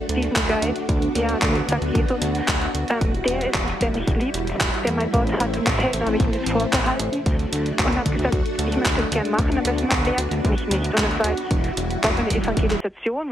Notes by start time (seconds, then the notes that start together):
Already playing: A3 D4 F#4
0.09 D2, closed hi-hat
0.22 closed hi-hat
0.36 D2, kick, clap, closed hi-hat
0.49 closed hi-hat
0.62 D2, closed hi-hat
0.76 closed hi-hat
0.89 D2 B3, kick, closed hi-hat
1.02 closed hi-hat
1.15 D2, closed hi-hat
1.29 closed hi-hat
1.42 D2, kick, clap, closed hi-hat
1.55 closed hi-hat
1.68 D2, closed hi-hat
1.82 D2, closed hi-hat
1.95 D2, kick, closed hi-hat
2.08 closed hi-hat
2.21 D2, closed hi-hat
2.35 closed hi-hat
2.48 D2, kick, clap, closed hi-hat
2.61 closed hi-hat
2.75 D2, closed hi-hat
2.88 closed hi-hat
3.01 E1 G3 E4, kick, closed hi-hat
3.15 closed hi-hat
3.28 E1, closed hi-hat
3.41 closed hi-hat
3.54 E1, kick, clap, closed hi-hat
3.68 closed hi-hat
3.81 E1, kick, closed hi-hat
3.94 E1, closed hi-hat
4.07 E1, kick, closed hi-hat
4.21 closed hi-hat
4.34 E1, closed hi-hat
4.47 closed hi-hat
4.61 E1, kick, clap, closed hi-hat
4.74 closed hi-hat
4.87 E2, closed hi-hat
5.00 closed hi-hat
5.14 A1 A3 C4, kick, closed hi-hat
5.27 closed hi-hat
5.40 A1, closed hi-hat
5.54 closed hi-hat
5.67 A1, kick, clap, closed hi-hat
5.80 closed hi-hat
5.93 A1, closed hi-hat
6.07 A1, closed hi-hat
6.20 A1, kick, closed hi-hat
6.33 closed hi-hat
6.46 A1, closed hi-hat
6.60 closed hi-hat
6.73 A1, kick, clap, closed hi-hat
6.86 closed hi-hat
6.99 A1, closed hi-hat
7.13 closed hi-hat
7.26 D2 A3 D4 F#4, kick, closed hi-hat
7.39 closed hi-hat
7.53 D2, closed hi-hat
7.66 closed hi-hat
7.79 D2, kick, clap, closed hi-hat
7.93 closed hi-hat
8.06 D2, kick, closed hi-hat
8.19 D2, closed hi-hat
8.32 D2, kick, closed hi-hat
8.46 closed hi-hat
8.59 D2, closed hi-hat
8.72 closed hi-hat
8.85 D2, kick, clap, closed hi-hat
8.99 closed hi-hat
9.12 D2, closed hi-hat
9.25 closed hi-hat
9.38 D2 B3 F#4, kick, closed hi-hat
9.52 closed hi-hat
9.65 D2, closed hi-hat
9.78 closed hi-hat
9.92 D2, kick, clap, closed hi-hat
10.05 closed hi-hat
10.18 D2, closed hi-hat
10.31 D2, closed hi-hat
10.45 D2, kick, closed hi-hat
10.58 closed hi-hat
10.71 D2, closed hi-hat
10.84 closed hi-hat
10.98 D2, kick, clap, closed hi-hat
11.11 closed hi-hat
11.24 D2, closed hi-hat
11.37 closed hi-hat
11.51 E1 G3 E4, kick, closed hi-hat
11.64 closed hi-hat
11.77 E1, closed hi-hat
11.91 closed hi-hat
12.04 E1, kick, clap, closed hi-hat
12.17 closed hi-hat
12.30 E1, kick, closed hi-hat
12.44 E1, closed hi-hat
12.57 E1, kick, closed hi-hat
12.70 clap, closed hi-hat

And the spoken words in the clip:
diesen Geist, ja, dann sagt Jesus, ähm, der ist es, der mich liebt, der mein Wort hat und es hält. Dann habe ich ihm das vorgehalten und habe gesagt, ich möchte es gern machen, aber man lehrt es mich nicht. Und dann war ich, war so eine Evangelisation,